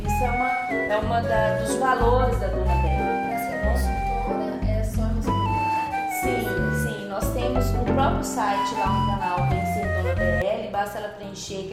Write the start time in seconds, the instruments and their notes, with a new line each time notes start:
0.05 upright bass E1, flute G#5
0.25 flute F#5
0.68 upright piano G#3 C#4 F#4, flute E5
0.73 upright piano A#4
0.79 upright piano B4
0.89 flute D#5
1.02 upright bass F#1
1.23 flute C#5
1.34 upright bass B1
1.66 upright piano G#3 C#4 F#4 B4
2.00 upright bass G#1, upright piano B4 G#5
2.19 upright piano F#5
2.32 upright bass A1
2.53 upright piano F#4 D#5
2.65 upright bass C2, flute A5
2.87 flute G5
2.96 upright piano G3 C4 F4 A4
3.07 upright piano A#4
3.31 flute F5
3.52 flute D#5
3.63 upright bass C2
3.84 flute G5
3.96 upright bass F1
4.27 upright piano G3 C4 F4 A4
4.62 upright bass G1
4.94 upright bass F1
5.24 upright bass G1, upright piano F#3 B3 E4 A4, flute B5
5.46 flute A5
5.91 flute G5
6.11 flute F#5
6.23 upright bass A1, upright piano B3 E4 F#4 G4
6.44 flute B4
6.57 upright bass D2
7.22 upright bass A1, upright piano E4 C#5
7.41 upright piano F#4 D5
7.55 upright bass F#1, upright piano G4 E5
7.74 upright piano A4 F#5
7.86 upright bass F1, upright piano G3 C4 F4 A4
8.54 flute B5
8.75 flute A5
8.86 upright bass F1, flute B5
9.19 flute A5
9.37 upright bass C2, flute G5
9.51 upright bass F2, flute F5
9.83 upright bass F2, flute D#5
10.03 flute C5
10.16 upright bass F1, flute D#5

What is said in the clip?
Isso é uma, é uma dos valores da Dona Belle. Para ser né? consultora, é só nos procurar? Sim, você? sim. Nós temos no próprio site, lá no canal Vencer Dona BL, basta ela preencher que